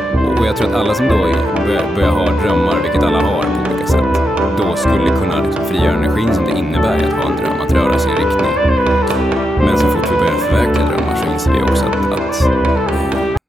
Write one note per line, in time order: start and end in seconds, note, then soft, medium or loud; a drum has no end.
0.00 0.11 D5 medium
0.00 0.12 D5 medium
0.00 davul high soft
0.11 0.37 C2 loud
0.11 0.21 G3 medium
0.11 0.23 E4 medium
0.11 davul low medium
0.16 0.29 C5 medium
0.26 0.44 B4 medium
0.26 0.47 B4 medium
0.26 davul high soft
0.35 0.44 G3 medium
0.35 0.45 E4 medium
0.35 davul high medium
0.44 0.63 A4 medium
0.44 0.50 B4 soft
0.44 0.54 B4 medium
0.49 0.65 A4 medium
0.49 davul high soft
0.57 0.84 G2 medium
0.57 0.67 G3 medium
0.57 0.68 E4 medium
0.61 0.83 B4 medium
0.61 0.85 B4 medium
0.61 davul high medium
0.75 davul high soft
0.81 0.91 G3 medium
0.81 0.92 E4 medium
0.81 1.00 C5 medium
0.86 1.00 C5 medium
0.86 davul high medium
0.98 1.12 D5 medium
0.98 1.11 D5 medium
1.03 1.32 C2 loud
1.03 1.13 G3 medium
1.03 1.16 E4 medium
1.09 1.25 C5 medium
1.09 1.22 C5 medium
1.09 davul low loud
1.21 1.47 B4 medium
1.21 1.48 B4 medium
1.21 davul high soft
1.29 1.39 G3 medium
1.29 1.40 E4 medium
1.33 davul high medium
1.45 1.57 A4 medium
1.45 1.58 A4 medium
1.45 davul high soft
1.52 1.78 G2 medium
1.52 1.62 G3 medium
1.52 1.62 E4 medium
1.52 1.77 G4 medium
1.56 1.78 G4 medium
1.56 davul high medium
1.67 davul high soft
1.76 1.86 G3 medium
1.76 1.86 E4 medium
1.76 1.99 G4 medium
1.76 2.00 G4 medium
1.76 davul high medium
1.99 2.25 D2 medium
1.99 2.09 F#3 medium
1.99 2.09 D4 medium
1.99 2.16 C5 medium
1.99 2.14 C5 loud
1.99 davul low loud
2.13 2.40 B4 medium
2.13 davul high soft
2.23 2.33 F#3 medium
2.23 2.33 D4 medium
2.23 davul high medium
2.38 2.49 A4 medium
2.38 2.48 A4 medium
2.38 davul high soft
2.46 2.73 A1 medium
2.46 2.56 F#3 medium
2.46 2.57 D4 medium
2.46 2.74 B4 medium
2.46 davul high medium
2.61 davul high soft
2.70 2.80 F#3 medium
2.70 2.80 D4 medium
2.70 2.86 C5 medium
2.70 davul high medium
2.84 2.97 D5 medium
2.84 2.99 D5 medium
2.93 3.20 D2 loud
2.93 3.03 F#3 medium
2.93 3.04 D4 medium
2.93 3.10 B4 loud
2.93 3.13 B4 medium
2.93 davul low medium
3.08 3.30 A4 medium
3.08 3.32 A4 medium
3.08 davul high soft
3.18 3.27 F#3 medium
3.18 3.28 D4 medium
3.18 davul high medium
3.31 3.44 G4 medium
3.31 3.48 G4 medium
3.31 davul high soft
3.41 3.68 B1 medium
3.41 3.51 F#3 medium
3.41 3.51 D4 medium
3.41 3.68 F#4 medium
3.41 davul high medium
3.47 3.70 F#4 medium
3.65 3.74 F#3 medium
3.65 3.75 D4 medium
3.65 3.92 A4 medium
3.65 davul high medium
3.78 davul high soft
3.88 4.15 C2 loud
3.88 3.99 G3 medium
3.88 4.00 E4 medium
3.88 4.02 C5 medium
3.88 4.04 C5 medium
3.88 davul low loud
4.01 4.27 B4 medium
4.01 4.28 B4 medium
4.01 davul high soft
4.14 4.23 G3 medium
4.14 4.23 E4 medium
4.14 davul high medium
4.26 4.39 A4 medium
4.26 davul high soft
4.36 4.62 G2 medium
4.36 4.46 G3 medium
4.36 4.48 E4 medium
4.36 4.44 B4 medium
4.36 4.47 B4 medium
4.36 davul high medium
4.42 4.49 C5 medium
4.42 4.51 C5 medium
4.48 4.62 B4 medium
4.48 4.64 B4 medium
4.48 davul high soft
4.58 4.68 G3 medium
4.58 4.72 C5 medium
4.62 4.72 E4 medium
4.62 4.72 C5 medium
4.62 davul high medium
4.73 4.85 D5 medium
4.73 4.86 D5 medium
4.83 5.10 C2 loud
4.83 4.92 G3 medium
4.83 4.95 C5 loud
4.83 4.95 C5 medium
4.83 davul low medium
4.87 4.96 E4 medium
4.96 5.17 B4 medium
4.96 5.18 B4 medium
4.96 davul high soft
5.07 5.17 G3 medium
5.07 5.18 E4 medium
5.07 davul high medium
5.18 5.30 A4 medium
5.18 5.32 A4 medium
5.22 davul high soft
5.28 5.58 G2 medium
5.28 5.41 G3 medium
5.28 5.53 G4 medium
5.28 5.54 G4 medium
5.28 davul high medium
5.36 5.45 E4 medium
5.45 davul high soft
5.54 5.64 G3 medium
5.54 5.65 E4 medium
5.54 5.78 G4 medium
5.54 5.80 G4 medium
5.54 davul high medium
5.77 6.05 D2 loud
5.77 5.88 F#3 medium
5.77 5.89 D4 medium
5.77 5.92 A4 medium
5.77 davul low medium
5.90 6.14 B4 medium
5.90 6.18 B4 medium
5.90 davul high soft
6.03 6.12 F#3 medium
6.03 6.12 D4 medium
6.12 6.28 C5 medium
6.12 davul high soft
6.16 6.29 C5 medium
6.25 6.52 A1 medium
6.25 6.37 F#3 medium
6.25 6.35 D4 medium
6.25 6.31 D5 medium
6.25 davul high medium
6.29 6.39 D5 medium
6.29 6.34 E5 medium
6.29 6.32 E5 medium
6.38 6.50 C5 medium
6.38 davul high soft
6.50 6.60 F#3 medium
6.50 6.59 D4 medium
6.50 davul high medium
6.73 6.99 D2 medium
6.73 6.85 F#3 medium
6.73 6.83 D4 medium
6.73 6.88 A4 medium
6.73 6.90 A4 medium
6.73 davul low medium
6.86 7.12 G4 medium
6.86 7.15 G4 medium
6.86 davul high soft
6.97 7.07 F#3 medium
6.97 7.08 D4 medium
6.97 davul high medium
7.10 7.21 A4 medium
7.10 7.23 A4 medium
7.10 davul high soft
7.20 7.47 A1 medium
7.20 7.30 F#3 medium
7.20 7.31 D4 medium
7.20 davul high medium
7.24 7.67 A4 medium
7.34 davul high soft
7.45 7.54 F#3 medium
7.45 7.55 D4 soft
7.45 davul high medium
7.69 7.95 C2 loud
7.69 davul low medium
7.73 7.82 C5 loud
7.81 8.09 B4 loud
7.81 davul high soft
7.91 8.01 G3 medium
7.91 8.03 E4 medium
7.91 davul high medium
8.04 8.22 A4 medium
8.04 davul high soft
8.16 8.42 G2 medium
8.16 davul high medium
8.20 8.46 B4 loud
8.29 davul high soft
8.37 8.47 G3 medium
8.37 8.50 E4 medium
8.37 davul high medium
8.44 8.58 C5 loud
8.57 8.71 D5 loud
8.62 8.88 C2 medium
8.62 davul low medium
8.69 8.79 C5 loud
8.77 9.04 B4 loud
8.77 davul high soft
8.84 8.94 G3 medium
8.84 8.96 E4 medium
8.84 davul high medium
8.98 davul high soft
9.02 9.10 G4 medium
9.02 9.06 A4 medium
9.09 9.36 C2 medium
9.09 9.34 G4 medium
9.09 9.14 A4 medium
9.09 davul high medium
9.22 davul high soft
9.32 9.44 G3 medium
9.32 9.43 E4 medium
9.32 9.56 G4 medium
9.32 davul high medium
9.57 9.83 D2 loud
9.57 9.72 C5 loud
9.57 davul low medium
9.70 9.97 B4 loud
9.70 davul high soft
9.80 9.90 F#3 medium
9.80 9.91 D4 medium
9.80 davul high medium
9.92 10.05 A4 medium
9.92 davul high soft
10.04 10.31 A1 medium
10.04 10.30 B4 loud
10.04 davul high medium
10.16 davul high soft
10.28 10.38 F#3 medium
10.28 10.39 D4 medium
10.28 10.44 C5 medium
10.28 davul high medium
10.42 10.55 D5 medium
10.51 10.78 D2 loud
10.51 10.64 B4 loud
10.51 10.65 B4 medium
10.51 davul low loud
10.63 10.91 A4 medium
10.63 10.92 A4 medium
10.63 davul high soft
10.75 10.85 F#3 medium
10.75 10.85 D4 medium
10.75 davul high medium
10.87 11.04 G4 medium
10.87 11.01 G4 medium
10.87 davul high soft
10.98 11.25 A1 medium
10.98 11.24 F#4 medium
10.98 davul high medium
11.03 11.29 F#4 medium
11.12 davul high soft
11.23 11.33 F#3 medium
11.23 11.32 D4 medium
11.23 11.45 A4 medium
11.23 davul high medium
11.27 11.48 A4 medium
11.34 davul high soft
11.46 11.73 C2 loud
11.46 11.60 C5 medium
11.46 11.61 C5 medium
11.46 davul low medium
11.57 11.81 B4 medium
11.57 11.85 B4 medium
11.57 davul high soft
11.68 11.81 G3 medium
11.68 11.79 E4 medium
11.68 davul high medium
11.80 11.94 A4 medium
11.80 11.95 A4 medium
11.80 davul high soft
11.93 12.21 G2 medium
11.93 12.15 B4 medium
11.93 12.18 B4 medium
11.93 davul high medium
12.04 davul high soft
12.16 12.26 G3 medium
12.16 12.26 E4 medium
12.16 12.31 C5 medium
12.16 davul high medium
12.29 12.43 D5 medium
12.29 12.44 D5 medium
12.40 12.67 C2 loud
12.40 12.46 C5 medium
12.40 12.46 C5 loud
12.40 davul low loud
12.44 12.50 B4 medium
12.44 12.55 C5 medium
12.49 12.78 B4 medium
12.49 12.54 C5 loud
12.53 12.80 B4 medium
12.53 davul high soft
12.65 12.75 G3 medium
12.65 12.75 E4 medium
12.65 davul high medium
12.76 12.88 A4 medium
12.76 12.89 A4 medium
12.76 davul high soft
12.87 13.15 C#2 medium
12.87 13.12 G4 medium
12.87 13.11 G4 medium
12.87 davul high medium
13.01 davul high soft
13.11 13.21 G3 medium
13.11 13.22 E4 medium
13.11 13.37 G4 medium
13.11 davul high medium